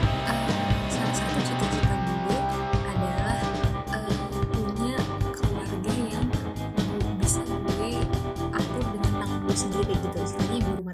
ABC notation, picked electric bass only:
X:1
M:4/4
L:1/8
Q:1/4=133
K:Cm
V:1 name="Picked electric bass" clef=bass
C,, C,, G,, C,, =B,, C,, B,, C,, | C,,2 C,,2 C,, C,, C,, C,, | C,, C,, C,, C,, C,, C,, G,,,2 | A,,, A,,, A,,, E,, F,, A,,, A,,, A,, |
=E,,, E,,, E,,, E,,, E,,, E,,, =A,,,2 | G,,, G,,, G,,, D,, F,, G,,, G,,, D,, |]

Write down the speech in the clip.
eh, salah satu cita-cita gue adalah eh, punya keluarga yang gu- bisa gue atur dengan tangan gue sendiri gitu istilahnya ibu rumah